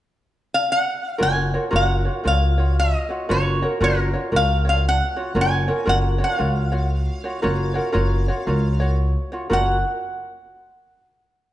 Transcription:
0.54 F5
0.72 F#5
1.07 F5
1.18 F#1 F4 F#4 A#4 C#5
1.23 G#5
1.54 F4 F#4 A#4 C#5
1.71 F#1 F4 F#4 A#4 C#5
1.76 F#5
2.05 F4 F#4 C#5
2.24 C#2 F4 F#4 A#4 C#5 F5
2.58 F4 F#4 C#5
2.80 D#5
3.09 F4 F#4 C#5
3.29 F#1 F4 F#4 A#4 C#5
3.62 F4 F#4 A#4 C#5
3.80 F#1 F4 F#4 A#4 C#5
4.13 F4 F#4 C#5
4.32 C#2 F4 F#4 A#4 C#5
4.36 F5
4.65 F4 F#4 C#5
4.69 F5
4.89 F#5
5.16 F4 F#4 C#5
5.35 F#1 F4 F#4 A#4 C#5
5.41 G#5
5.68 F4 F#4 A#4 C#5
5.86 F#1 F4 F#4 A#4 C#5 F#5
6.18 F4 F#4 C#5
6.24 F5
6.38 C#2 F4 F#4 A#4 C#5
6.72 F4 F#4 C#5
7.24 F4 F#4 C#5
7.42 F#1 F4 F#4 A#4 C#5
7.74 F4 F#4 A#4 C#5
7.92 F#1 F4 F#4 A#4 C#5
8.28 F4 F#4 C#5
8.47 C#2 F4 F#4 A#4 C#5
8.80 F4 F#4 C#5
9.32 F4 F#4 C#5
9.50 F#1 F4 F#4 A#4 C#5 F#5

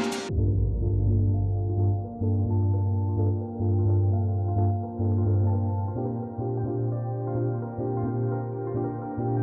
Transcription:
Already playing: C4 D4 F4 G4 A#4 C5 D5 A#5
0.04 closed hi-hat, shaker
0.12 open hi-hat, shaker
0.29 A#3 F4 D5 G5, impact
0.37 G2 A#3 D4 F4 A4
0.47 A#4
0.64 A#4
0.80 G2 A#3 D4 F4 A4
0.99 F4
1.06 G2 A#3 D4
1.10 F4 A4
1.34 F5
1.69 F4
1.77 G2 A#3 D4 F4 A4
2.04 A#4
2.20 G2 A#3 D4 F4 A4
2.39 F4
2.45 G2 A#3 D4
2.49 F4 A5
2.73 A#4
3.08 F4 C5
3.16 G2 A#3 D4 F4 A4
3.26 A#4
3.43 A#4
3.59 G2 A#3 D4 F4 A4
3.78 F4
3.84 G2 A#3 D4
3.88 F4 A4
4.13 F5
4.48 F4
4.55 G2 A#3 D4 F4 A4
4.83 A#4
4.99 G2 A#3 D4 F4 A4
5.18 F4
5.25 G2 A#3 D4 F4 A4
5.41 G2 A#3 D4
5.45 F4 A5
5.53 A#4
5.88 D4 F4 G5
5.95 A#2 C4 D4 F4 G4
6.05 A#4
6.22 A#4
6.38 A#2 C4 D4 F4 G4
6.57 G5
6.63 A#2 C4 D4 F4
6.69 G4
6.92 D5
7.27 F4
7.34 A#2 C4 D4 F4 G4
7.62 A#4
7.78 A#2 C4 D4 F4 G4
7.97 F4
8.03 A#2 C4 D4
8.07 F4 G4
8.31 A#4
8.66 F4 D5
8.74 A#2 C4 D4 F4 G4
8.84 A#4
9.01 A#4
9.17 A#2 C4 D4 F4 G4
9.36 G5

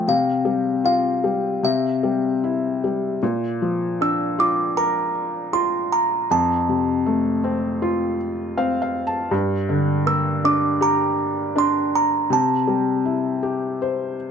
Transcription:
0.08 C3 F5
0.45 G3
0.84 F4 F5
1.24 G3
1.63 C3 E5
2.03 G3
2.44 E4
2.84 G3
3.23 A#2
3.62 F3
4.01 D4 E6
4.39 F4 D6
4.77 A#4 A#5
5.53 F4 C6
5.92 A#5
6.31 F2 A5
6.69 C3
7.06 A3
7.44 C4
7.82 F4
8.57 C4 F5
8.82 F5
9.07 A5
9.31 G2
9.69 D3
10.06 A#3 E6
10.44 D4 D6
10.81 G4 A#5
11.56 D4 C6
11.95 A#5
12.30 C3 A5
12.68 G3
13.05 E4
13.43 G4
13.82 C5

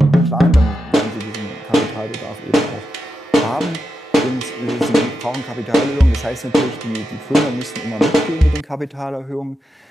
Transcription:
0.01 mid tom
0.14 high tom
0.40 high tom
0.54 kick, crash
0.94 snare, hi-hat pedal, ride
1.20 ride
1.34 ride
1.74 snare, hi-hat pedal, ride
2.14 ride
2.54 snare, hi-hat pedal, ride
2.94 ride
3.34 snare, hi-hat pedal, ride
3.60 snare, ride
3.75 ride
4.14 snare, hi-hat pedal, ride
4.41 ride
4.68 snare
4.81 snare
4.94 snare, hi-hat pedal, ride
5.21 ride
5.34 ride
5.74 snare, hi-hat pedal, ride
6.00 kick, ride
6.14 ride
6.54 snare, hi-hat pedal, ride
6.81 ride
6.95 ride
7.35 snare, hi-hat pedal, ride
7.61 ride
7.75 ride
8.01 snare
8.14 snare, hi-hat pedal, ride
8.41 kick, ride
8.55 ride

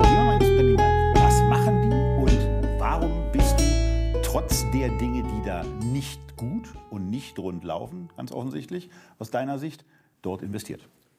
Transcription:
0.01 E1 E2 G#4, kick
0.40 G4
0.78 G#4
1.14 B1 E2 G#4, kick
1.91 D4
2.27 G#1 E2 D4, kick
2.63 D4
3.02 D4
3.39 A1 E2 C#4, kick
3.58 E4
4.14 B4
4.51 B1 B2 A4, kick
4.88 A4
5.24 F#4
5.62 C#2 B2 F#4, kick
5.81 A4
6.37 A4
6.74 D#2 B2 G#4, kick
7.13 A4
7.50 F#4
7.84 F#2 B2 A4, kick
8.59 F#4
8.77 G#4

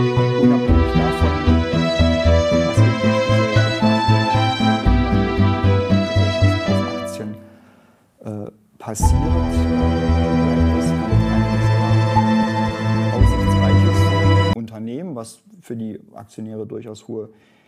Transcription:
Already playing: B3 F#4 A4 B4
0.16 B2 B3 F#4 B4
0.42 B2 B3 F#4
0.68 E2 B3 E4 G4, taiko
0.95 E2 E3 B3 E4
1.20 E2 B3 E4
1.47 E2 B3 E4 B4
1.72 E2 E3 B3 E4 E5
1.98 E2 B3 E4 D5
2.24 E2 B3 E4 D5
2.51 E2 E3 B3 E4
2.77 A2 C4 E4 C5
3.03 A2 A3 C4 E4
3.28 A2 C4 E4
3.54 A2 C4 E4 E5 F#6
3.81 A2 A3 C4 E4 A5
4.07 A2 C4 E4
4.33 A2 C4 E4 G5
4.59 A2 A3 C4 E4
4.85 G2 B3 E4 G4, taiko
5.12 G2 G3 B3 E4
5.38 G2 B3 E4
5.64 G2 B3 E4 B4
5.90 G2 G3 B3 E4 E5
6.16 G2 B3 E4
6.42 G2 B3 E4
6.68 G2 G3 B3 E4 D5
9.02 E1 E2 E3 E4 B4 G5 A5, taiko
9.30 E2
9.56 E2
9.82 E2
10.08 E2
10.34 E3
10.59 E2
10.86 E3
11.11 A1 A2 C5 A5
11.38 A2
11.64 A2
11.90 A2
12.16 A2 A5
12.42 A3
12.68 A2
12.94 A3
13.20 G1 G2 E3 E4 B4 B5, taiko
13.47 G2
13.73 G2
13.98 G2
14.24 G2

